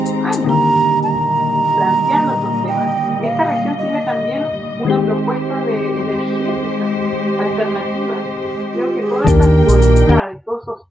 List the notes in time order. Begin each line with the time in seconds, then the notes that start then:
Already playing: D#3 G#3 C4 G4 A#5
0.06 cabasa
0.33 cabasa
0.44 A#2 D3 D#3 G3 A#3 D#5
0.49 G4 A#5
1.03 A#5
2.68 G5
3.21 F5, cabasa
3.63 cabasa
3.76 D#5, cabasa
4.18 cabasa
4.32 cabasa
4.74 cabasa
4.85 D#3 G#3 C4 G4 C5, cabasa
4.90 G4
5.01 cabasa
5.29 cabasa
5.42 cabasa
5.56 cabasa
5.83 cabasa
5.97 cabasa
6.12 cabasa
6.39 cabasa
6.52 cabasa
6.93 cabasa
7.08 cabasa
7.21 cabasa
7.48 cabasa
7.62 cabasa
7.76 cabasa
8.04 cabasa
8.18 cabasa
8.32 cabasa
8.59 cabasa
8.73 F4, cabasa
8.87 cabasa
9.01 G#4
9.14 cabasa
9.24 D#2 D#3 A#3 D4 A#4 G5, kick, cabasa
9.29 G4
9.42 cabasa
9.68 A#1, cabasa
9.82 cabasa
9.96 cabasa
10.07 D#2 D#3 A#3 D4
10.12 G4